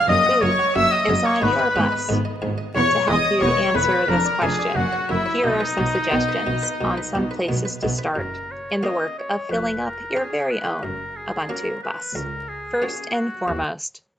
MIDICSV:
0, 0, Header, 1, 8, 480
1, 0, Start_track
1, 0, Key_signature, 5, "major"
1, 0, Tempo, 666667
1, 69, Time_signature, 4, 2, 24, 8
1, 2950, Tempo, 678733
1, 5829, Key_signature, 6, "major"
1, 5830, Tempo, 664452
1, 9786, End_track
2, 0, Start_track
2, 0, Title_t, "Violin section"
2, 0, Program_c, 0, 48
2, 73, Note_on_c, 0, 87, 127
2, 306, Note_off_c, 0, 87, 0
2, 313, Note_on_c, 0, 85, 118
2, 546, Note_off_c, 0, 85, 0
2, 551, Note_on_c, 0, 88, 127
2, 668, Note_off_c, 0, 88, 0
2, 670, Note_on_c, 0, 87, 109
2, 908, Note_on_c, 0, 85, 118
2, 909, Note_off_c, 0, 87, 0
2, 1023, Note_on_c, 0, 83, 113
2, 1028, Note_off_c, 0, 85, 0
2, 1497, Note_off_c, 0, 83, 0
2, 1977, Note_on_c, 0, 85, 121
2, 2205, Note_off_c, 0, 85, 0
2, 2216, Note_on_c, 0, 87, 126
2, 2452, Note_on_c, 0, 85, 117
2, 2457, Note_off_c, 0, 87, 0
2, 2695, Note_off_c, 0, 85, 0
2, 2702, Note_on_c, 0, 83, 107
2, 2941, Note_off_c, 0, 83, 0
2, 2943, Note_on_c, 0, 82, 109
2, 3183, Note_off_c, 0, 82, 0
2, 3183, Note_on_c, 0, 80, 105
2, 3423, Note_off_c, 0, 80, 0
2, 3424, Note_on_c, 0, 78, 106
2, 3654, Note_on_c, 0, 76, 103
2, 3659, Note_off_c, 0, 78, 0
2, 3895, Note_off_c, 0, 76, 0
2, 3900, Note_on_c, 0, 75, 106
2, 5348, Note_off_c, 0, 75, 0
2, 6308, Note_on_c, 0, 85, 41
2, 6667, Note_off_c, 0, 85, 0
2, 7267, Note_on_c, 0, 85, 42
2, 7627, Note_off_c, 0, 85, 0
2, 8234, Note_on_c, 0, 82, 44
2, 8589, Note_off_c, 0, 82, 0
2, 9189, Note_on_c, 0, 82, 42
2, 9545, Note_off_c, 0, 82, 0
2, 9786, End_track
3, 0, Start_track
3, 0, Title_t, "Oboe"
3, 0, Program_c, 1, 68
3, 65, Note_on_c, 1, 75, 117
3, 300, Note_on_c, 1, 73, 99
3, 311, Note_off_c, 1, 75, 0
3, 539, Note_off_c, 1, 73, 0
3, 544, Note_on_c, 1, 76, 112
3, 657, Note_on_c, 1, 75, 92
3, 668, Note_off_c, 1, 76, 0
3, 904, Note_on_c, 1, 73, 92
3, 915, Note_off_c, 1, 75, 0
3, 1027, Note_on_c, 1, 71, 106
3, 1037, Note_off_c, 1, 73, 0
3, 1508, Note_off_c, 1, 71, 0
3, 1983, Note_on_c, 1, 73, 116
3, 2209, Note_off_c, 1, 73, 0
3, 2228, Note_on_c, 1, 75, 94
3, 2464, Note_on_c, 1, 73, 100
3, 2474, Note_off_c, 1, 75, 0
3, 2703, Note_on_c, 1, 71, 96
3, 2714, Note_off_c, 1, 73, 0
3, 2944, Note_on_c, 1, 70, 97
3, 2954, Note_off_c, 1, 71, 0
3, 3185, Note_on_c, 1, 68, 86
3, 3196, Note_off_c, 1, 70, 0
3, 3417, Note_on_c, 1, 66, 83
3, 3427, Note_off_c, 1, 68, 0
3, 3660, Note_off_c, 1, 66, 0
3, 3664, Note_on_c, 1, 64, 86
3, 3906, Note_on_c, 1, 63, 94
3, 3917, Note_off_c, 1, 64, 0
3, 5351, Note_off_c, 1, 63, 0
3, 5830, Note_on_c, 1, 70, 53
3, 6080, Note_on_c, 1, 73, 45
3, 6091, Note_off_c, 1, 70, 0
3, 6307, Note_off_c, 1, 73, 0
3, 6311, Note_on_c, 1, 75, 57
3, 6547, Note_off_c, 1, 75, 0
3, 6561, Note_on_c, 1, 73, 53
3, 6799, Note_on_c, 1, 71, 50
3, 6809, Note_off_c, 1, 73, 0
3, 7035, Note_off_c, 1, 71, 0
3, 7046, Note_on_c, 1, 70, 47
3, 7283, Note_on_c, 1, 68, 49
3, 7294, Note_off_c, 1, 70, 0
3, 7518, Note_on_c, 1, 71, 56
3, 7529, Note_off_c, 1, 68, 0
3, 7755, Note_on_c, 1, 70, 49
3, 7766, Note_off_c, 1, 71, 0
3, 7991, Note_on_c, 1, 68, 50
3, 8002, Note_off_c, 1, 70, 0
3, 8231, Note_off_c, 1, 68, 0
3, 8239, Note_on_c, 1, 70, 49
3, 8470, Note_off_c, 1, 70, 0
3, 8476, Note_on_c, 1, 71, 53
3, 8714, Note_on_c, 1, 70, 55
3, 8725, Note_off_c, 1, 71, 0
3, 8947, Note_on_c, 1, 68, 53
3, 8958, Note_off_c, 1, 70, 0
3, 9417, Note_off_c, 1, 68, 0
3, 9421, Note_on_c, 1, 66, 54
3, 9660, Note_off_c, 1, 66, 0
3, 9664, Note_on_c, 1, 66, 58
3, 9786, Note_off_c, 1, 66, 0
3, 9786, End_track
4, 0, Start_track
4, 0, Title_t, "Violin section"
4, 0, Program_c, 2, 48
4, 79, Note_on_c, 2, 75, 100
4, 307, Note_on_c, 2, 73, 110
4, 309, Note_off_c, 2, 75, 0
4, 543, Note_on_c, 2, 76, 112
4, 547, Note_off_c, 2, 73, 0
4, 666, Note_off_c, 2, 76, 0
4, 677, Note_on_c, 2, 75, 81
4, 908, Note_off_c, 2, 75, 0
4, 916, Note_on_c, 2, 73, 99
4, 1031, Note_on_c, 2, 71, 94
4, 1033, Note_off_c, 2, 73, 0
4, 1510, Note_off_c, 2, 71, 0
4, 1985, Note_on_c, 2, 73, 108
4, 2210, Note_off_c, 2, 73, 0
4, 2219, Note_on_c, 2, 75, 104
4, 2452, Note_on_c, 2, 73, 102
4, 2458, Note_off_c, 2, 75, 0
4, 2695, Note_off_c, 2, 73, 0
4, 2696, Note_on_c, 2, 71, 101
4, 2940, Note_on_c, 2, 70, 92
4, 2943, Note_off_c, 2, 71, 0
4, 3174, Note_on_c, 2, 68, 84
4, 3182, Note_off_c, 2, 70, 0
4, 3413, Note_on_c, 2, 66, 88
4, 3418, Note_off_c, 2, 68, 0
4, 3652, Note_on_c, 2, 64, 77
4, 3658, Note_off_c, 2, 66, 0
4, 3897, Note_on_c, 2, 63, 85
4, 3898, Note_off_c, 2, 64, 0
4, 5318, Note_off_c, 2, 63, 0
4, 6309, Note_on_c, 2, 66, 41
4, 6668, Note_off_c, 2, 66, 0
4, 7263, Note_on_c, 2, 68, 44
4, 7624, Note_off_c, 2, 68, 0
4, 8223, Note_on_c, 2, 66, 43
4, 8583, Note_off_c, 2, 66, 0
4, 9188, Note_on_c, 2, 66, 47
4, 9544, Note_off_c, 2, 66, 0
4, 9786, End_track
5, 0, Start_track
5, 0, Title_t, "Harpsichord"
5, 0, Program_c, 3, 6
5, 73, Note_on_c, 3, 42, 76
5, 188, Note_on_c, 3, 78, 73
5, 287, Note_off_c, 3, 42, 0
5, 307, Note_on_c, 3, 42, 83
5, 308, Note_on_c, 3, 70, 68
5, 314, Note_off_c, 3, 78, 0
5, 425, Note_on_c, 3, 78, 65
5, 434, Note_off_c, 3, 70, 0
5, 523, Note_off_c, 3, 42, 0
5, 544, Note_on_c, 3, 66, 65
5, 545, Note_on_c, 3, 42, 81
5, 553, Note_off_c, 3, 78, 0
5, 662, Note_on_c, 3, 78, 67
5, 672, Note_off_c, 3, 66, 0
5, 763, Note_off_c, 3, 42, 0
5, 785, Note_on_c, 3, 42, 73
5, 788, Note_on_c, 3, 73, 65
5, 791, Note_off_c, 3, 78, 0
5, 903, Note_on_c, 3, 78, 65
5, 914, Note_off_c, 3, 73, 0
5, 1003, Note_off_c, 3, 42, 0
5, 1019, Note_on_c, 3, 44, 82
5, 1022, Note_on_c, 3, 56, 84
5, 1026, Note_off_c, 3, 78, 0
5, 1142, Note_off_c, 3, 56, 0
5, 1146, Note_on_c, 3, 75, 72
5, 1240, Note_off_c, 3, 44, 0
5, 1265, Note_on_c, 3, 71, 72
5, 1266, Note_on_c, 3, 44, 74
5, 1273, Note_off_c, 3, 75, 0
5, 1383, Note_on_c, 3, 75, 69
5, 1393, Note_off_c, 3, 71, 0
5, 1483, Note_off_c, 3, 44, 0
5, 1502, Note_on_c, 3, 63, 64
5, 1504, Note_on_c, 3, 44, 73
5, 1512, Note_off_c, 3, 75, 0
5, 1620, Note_on_c, 3, 75, 68
5, 1632, Note_off_c, 3, 63, 0
5, 1722, Note_off_c, 3, 44, 0
5, 1741, Note_on_c, 3, 44, 77
5, 1743, Note_on_c, 3, 68, 65
5, 1751, Note_off_c, 3, 75, 0
5, 1856, Note_on_c, 3, 75, 68
5, 1872, Note_off_c, 3, 68, 0
5, 1961, Note_off_c, 3, 44, 0
5, 1978, Note_on_c, 3, 40, 75
5, 1983, Note_off_c, 3, 75, 0
5, 2098, Note_on_c, 3, 73, 71
5, 2199, Note_off_c, 3, 40, 0
5, 2217, Note_on_c, 3, 40, 75
5, 2218, Note_on_c, 3, 71, 63
5, 2229, Note_off_c, 3, 73, 0
5, 2338, Note_on_c, 3, 73, 59
5, 2349, Note_off_c, 3, 71, 0
5, 2438, Note_off_c, 3, 40, 0
5, 2454, Note_on_c, 3, 61, 62
5, 2456, Note_on_c, 3, 40, 70
5, 2469, Note_off_c, 3, 73, 0
5, 2578, Note_on_c, 3, 73, 62
5, 2587, Note_off_c, 3, 61, 0
5, 2677, Note_off_c, 3, 40, 0
5, 2697, Note_on_c, 3, 40, 68
5, 2700, Note_on_c, 3, 68, 56
5, 2709, Note_off_c, 3, 73, 0
5, 2818, Note_on_c, 3, 73, 54
5, 2830, Note_off_c, 3, 68, 0
5, 2919, Note_off_c, 3, 40, 0
5, 2939, Note_on_c, 3, 41, 75
5, 2944, Note_off_c, 3, 73, 0
5, 3061, Note_on_c, 3, 74, 66
5, 3157, Note_off_c, 3, 41, 0
5, 3178, Note_on_c, 3, 71, 61
5, 3179, Note_on_c, 3, 41, 70
5, 3189, Note_off_c, 3, 74, 0
5, 3298, Note_on_c, 3, 74, 57
5, 3307, Note_off_c, 3, 71, 0
5, 3396, Note_off_c, 3, 41, 0
5, 3412, Note_on_c, 3, 42, 63
5, 3421, Note_off_c, 3, 74, 0
5, 3536, Note_on_c, 3, 73, 56
5, 3633, Note_off_c, 3, 42, 0
5, 3653, Note_on_c, 3, 70, 57
5, 3654, Note_on_c, 3, 42, 66
5, 3666, Note_off_c, 3, 73, 0
5, 3771, Note_on_c, 3, 73, 57
5, 3785, Note_off_c, 3, 70, 0
5, 3875, Note_off_c, 3, 42, 0
5, 3897, Note_on_c, 3, 47, 58
5, 3898, Note_off_c, 3, 73, 0
5, 4015, Note_on_c, 3, 71, 61
5, 4118, Note_off_c, 3, 47, 0
5, 4137, Note_on_c, 3, 47, 62
5, 4138, Note_on_c, 3, 66, 54
5, 4147, Note_off_c, 3, 71, 0
5, 4262, Note_on_c, 3, 71, 55
5, 4269, Note_off_c, 3, 66, 0
5, 4359, Note_off_c, 3, 47, 0
5, 4377, Note_on_c, 3, 59, 56
5, 4378, Note_on_c, 3, 47, 59
5, 4392, Note_off_c, 3, 71, 0
5, 4499, Note_on_c, 3, 71, 58
5, 4510, Note_off_c, 3, 59, 0
5, 4600, Note_off_c, 3, 47, 0
5, 4625, Note_on_c, 3, 47, 61
5, 4627, Note_on_c, 3, 63, 52
5, 4631, Note_off_c, 3, 71, 0
5, 4742, Note_on_c, 3, 71, 48
5, 4755, Note_off_c, 3, 63, 0
5, 4844, Note_off_c, 3, 47, 0
5, 4866, Note_on_c, 3, 47, 67
5, 4873, Note_off_c, 3, 71, 0
5, 4985, Note_on_c, 3, 71, 62
5, 5085, Note_off_c, 3, 47, 0
5, 5110, Note_on_c, 3, 47, 61
5, 5110, Note_on_c, 3, 66, 56
5, 5114, Note_off_c, 3, 71, 0
5, 5221, Note_on_c, 3, 71, 52
5, 5237, Note_off_c, 3, 66, 0
5, 5326, Note_off_c, 3, 47, 0
5, 5345, Note_on_c, 3, 47, 64
5, 5347, Note_on_c, 3, 59, 51
5, 5352, Note_off_c, 3, 71, 0
5, 5464, Note_on_c, 3, 71, 59
5, 5474, Note_off_c, 3, 59, 0
5, 5563, Note_off_c, 3, 47, 0
5, 5588, Note_on_c, 3, 47, 63
5, 5588, Note_on_c, 3, 63, 52
5, 5593, Note_off_c, 3, 71, 0
5, 5700, Note_on_c, 3, 71, 56
5, 5715, Note_off_c, 3, 63, 0
5, 5804, Note_off_c, 3, 47, 0
5, 5820, Note_on_c, 3, 42, 31
5, 5824, Note_off_c, 3, 71, 0
5, 6205, Note_off_c, 3, 42, 0
5, 6306, Note_on_c, 3, 58, 28
5, 6310, Note_on_c, 3, 61, 28
5, 6310, Note_on_c, 3, 66, 32
5, 6654, Note_off_c, 3, 58, 0
5, 6656, Note_off_c, 3, 61, 0
5, 6656, Note_off_c, 3, 66, 0
5, 6786, Note_on_c, 3, 41, 36
5, 7168, Note_off_c, 3, 41, 0
5, 7272, Note_on_c, 3, 61, 28
5, 7273, Note_on_c, 3, 68, 32
5, 7618, Note_off_c, 3, 61, 0
5, 7618, Note_off_c, 3, 68, 0
5, 7752, Note_on_c, 3, 42, 31
5, 8130, Note_off_c, 3, 42, 0
5, 8231, Note_on_c, 3, 58, 29
5, 8231, Note_on_c, 3, 61, 29
5, 8234, Note_on_c, 3, 66, 30
5, 8576, Note_off_c, 3, 58, 0
5, 8576, Note_off_c, 3, 61, 0
5, 8578, Note_off_c, 3, 66, 0
5, 8709, Note_on_c, 3, 37, 40
5, 9087, Note_off_c, 3, 37, 0
5, 9188, Note_on_c, 3, 58, 29
5, 9193, Note_on_c, 3, 61, 28
5, 9196, Note_on_c, 3, 66, 34
5, 9533, Note_off_c, 3, 58, 0
5, 9536, Note_off_c, 3, 61, 0
5, 9538, Note_off_c, 3, 66, 0
5, 9665, Note_on_c, 3, 39, 35
5, 9786, Note_off_c, 3, 39, 0
5, 9786, End_track
6, 0, Start_track
6, 0, Title_t, "Viola section"
6, 0, Program_c, 4, 48
6, 75, Note_on_c, 4, 58, 84
6, 133, Note_off_c, 4, 58, 0
6, 315, Note_on_c, 4, 58, 72
6, 372, Note_off_c, 4, 58, 0
6, 552, Note_on_c, 4, 58, 78
6, 610, Note_off_c, 4, 58, 0
6, 791, Note_on_c, 4, 58, 72
6, 849, Note_off_c, 4, 58, 0
6, 1031, Note_on_c, 4, 59, 84
6, 1089, Note_off_c, 4, 59, 0
6, 1279, Note_on_c, 4, 59, 74
6, 1337, Note_off_c, 4, 59, 0
6, 1515, Note_on_c, 4, 59, 81
6, 1573, Note_off_c, 4, 59, 0
6, 1756, Note_on_c, 4, 59, 75
6, 1814, Note_off_c, 4, 59, 0
6, 1990, Note_on_c, 4, 59, 83
6, 2048, Note_off_c, 4, 59, 0
6, 2240, Note_on_c, 4, 59, 71
6, 2298, Note_off_c, 4, 59, 0
6, 2470, Note_on_c, 4, 59, 80
6, 2528, Note_off_c, 4, 59, 0
6, 2711, Note_on_c, 4, 59, 66
6, 2768, Note_off_c, 4, 59, 0
6, 2951, Note_on_c, 4, 62, 73
6, 3008, Note_off_c, 4, 62, 0
6, 3187, Note_on_c, 4, 62, 73
6, 3244, Note_off_c, 4, 62, 0
6, 3428, Note_on_c, 4, 58, 70
6, 3485, Note_off_c, 4, 58, 0
6, 3667, Note_on_c, 4, 58, 66
6, 3724, Note_off_c, 4, 58, 0
6, 3902, Note_on_c, 4, 59, 76
6, 3958, Note_off_c, 4, 59, 0
6, 4151, Note_on_c, 4, 59, 63
6, 4208, Note_off_c, 4, 59, 0
6, 4384, Note_on_c, 4, 59, 67
6, 4440, Note_off_c, 4, 59, 0
6, 4633, Note_on_c, 4, 59, 59
6, 4689, Note_off_c, 4, 59, 0
6, 4871, Note_on_c, 4, 59, 72
6, 4928, Note_off_c, 4, 59, 0
6, 5110, Note_on_c, 4, 59, 57
6, 5167, Note_off_c, 4, 59, 0
6, 5353, Note_on_c, 4, 59, 66
6, 5409, Note_off_c, 4, 59, 0
6, 5591, Note_on_c, 4, 59, 66
6, 5648, Note_off_c, 4, 59, 0
6, 6312, Note_on_c, 4, 61, 41
6, 6670, Note_off_c, 4, 61, 0
6, 7270, Note_on_c, 4, 61, 44
6, 7628, Note_off_c, 4, 61, 0
6, 8224, Note_on_c, 4, 61, 43
6, 8584, Note_off_c, 4, 61, 0
6, 9185, Note_on_c, 4, 61, 45
6, 9543, Note_off_c, 4, 61, 0
6, 9786, End_track
7, 0, Start_track
7, 0, Title_t, "Cello section"
7, 0, Program_c, 5, 48
7, 63, Note_on_c, 5, 42, 92
7, 121, Note_off_c, 5, 42, 0
7, 306, Note_on_c, 5, 42, 82
7, 363, Note_off_c, 5, 42, 0
7, 542, Note_on_c, 5, 42, 92
7, 600, Note_off_c, 5, 42, 0
7, 781, Note_on_c, 5, 42, 92
7, 839, Note_off_c, 5, 42, 0
7, 1023, Note_on_c, 5, 44, 92
7, 1081, Note_off_c, 5, 44, 0
7, 1269, Note_on_c, 5, 44, 89
7, 1327, Note_off_c, 5, 44, 0
7, 1513, Note_on_c, 5, 44, 91
7, 1571, Note_off_c, 5, 44, 0
7, 1749, Note_on_c, 5, 44, 83
7, 1806, Note_off_c, 5, 44, 0
7, 1992, Note_on_c, 5, 40, 95
7, 2050, Note_off_c, 5, 40, 0
7, 2226, Note_on_c, 5, 40, 85
7, 2283, Note_off_c, 5, 40, 0
7, 2465, Note_on_c, 5, 40, 82
7, 2523, Note_off_c, 5, 40, 0
7, 2700, Note_on_c, 5, 40, 84
7, 2757, Note_off_c, 5, 40, 0
7, 2942, Note_on_c, 5, 41, 87
7, 2998, Note_off_c, 5, 41, 0
7, 3181, Note_on_c, 5, 41, 77
7, 3237, Note_off_c, 5, 41, 0
7, 3421, Note_on_c, 5, 42, 78
7, 3477, Note_off_c, 5, 42, 0
7, 3660, Note_on_c, 5, 42, 71
7, 3717, Note_off_c, 5, 42, 0
7, 3903, Note_on_c, 5, 47, 76
7, 3959, Note_off_c, 5, 47, 0
7, 4149, Note_on_c, 5, 47, 69
7, 4205, Note_off_c, 5, 47, 0
7, 4394, Note_on_c, 5, 47, 79
7, 4450, Note_off_c, 5, 47, 0
7, 4635, Note_on_c, 5, 47, 70
7, 4692, Note_off_c, 5, 47, 0
7, 4875, Note_on_c, 5, 47, 77
7, 4932, Note_off_c, 5, 47, 0
7, 5117, Note_on_c, 5, 47, 73
7, 5173, Note_off_c, 5, 47, 0
7, 5355, Note_on_c, 5, 47, 75
7, 5412, Note_off_c, 5, 47, 0
7, 5596, Note_on_c, 5, 47, 68
7, 5653, Note_off_c, 5, 47, 0
7, 5834, Note_on_c, 5, 42, 47
7, 6213, Note_off_c, 5, 42, 0
7, 6794, Note_on_c, 5, 41, 50
7, 7173, Note_off_c, 5, 41, 0
7, 7757, Note_on_c, 5, 42, 49
7, 8134, Note_off_c, 5, 42, 0
7, 8713, Note_on_c, 5, 37, 49
7, 9090, Note_off_c, 5, 37, 0
7, 9669, Note_on_c, 5, 39, 49
7, 9786, Note_off_c, 5, 39, 0
7, 9786, End_track
8, 0, Start_track
8, 0, Title_t, "Double bass section"
8, 0, Program_c, 6, 48
8, 62, Note_on_c, 6, 30, 93
8, 119, Note_off_c, 6, 30, 0
8, 303, Note_on_c, 6, 30, 86
8, 361, Note_off_c, 6, 30, 0
8, 545, Note_on_c, 6, 30, 93
8, 602, Note_off_c, 6, 30, 0
8, 782, Note_on_c, 6, 30, 81
8, 840, Note_off_c, 6, 30, 0
8, 1026, Note_on_c, 6, 32, 88
8, 1083, Note_off_c, 6, 32, 0
8, 1262, Note_on_c, 6, 32, 82
8, 1320, Note_off_c, 6, 32, 0
8, 1508, Note_on_c, 6, 32, 96
8, 1566, Note_off_c, 6, 32, 0
8, 1749, Note_on_c, 6, 32, 90
8, 1806, Note_off_c, 6, 32, 0
8, 1989, Note_on_c, 6, 28, 91
8, 2047, Note_off_c, 6, 28, 0
8, 2228, Note_on_c, 6, 28, 81
8, 2285, Note_off_c, 6, 28, 0
8, 2466, Note_on_c, 6, 28, 88
8, 2523, Note_off_c, 6, 28, 0
8, 2707, Note_on_c, 6, 28, 73
8, 2765, Note_off_c, 6, 28, 0
8, 2949, Note_on_c, 6, 29, 79
8, 3005, Note_off_c, 6, 29, 0
8, 3183, Note_on_c, 6, 29, 76
8, 3239, Note_off_c, 6, 29, 0
8, 3421, Note_on_c, 6, 30, 80
8, 3477, Note_off_c, 6, 30, 0
8, 3660, Note_on_c, 6, 30, 84
8, 3717, Note_off_c, 6, 30, 0
8, 3904, Note_on_c, 6, 35, 81
8, 3961, Note_off_c, 6, 35, 0
8, 4145, Note_on_c, 6, 35, 76
8, 4201, Note_off_c, 6, 35, 0
8, 4385, Note_on_c, 6, 35, 79
8, 4441, Note_off_c, 6, 35, 0
8, 4629, Note_on_c, 6, 35, 70
8, 4685, Note_off_c, 6, 35, 0
8, 4873, Note_on_c, 6, 35, 70
8, 4929, Note_off_c, 6, 35, 0
8, 5109, Note_on_c, 6, 35, 72
8, 5165, Note_off_c, 6, 35, 0
8, 5349, Note_on_c, 6, 35, 76
8, 5405, Note_off_c, 6, 35, 0
8, 5589, Note_on_c, 6, 35, 75
8, 5646, Note_off_c, 6, 35, 0
8, 5829, Note_on_c, 6, 30, 48
8, 6210, Note_off_c, 6, 30, 0
8, 6789, Note_on_c, 6, 29, 41
8, 7170, Note_off_c, 6, 29, 0
8, 7750, Note_on_c, 6, 30, 46
8, 8130, Note_off_c, 6, 30, 0
8, 8708, Note_on_c, 6, 37, 47
8, 9088, Note_off_c, 6, 37, 0
8, 9665, Note_on_c, 6, 39, 53
8, 9786, Note_off_c, 6, 39, 0
8, 9786, End_track
0, 0, End_of_file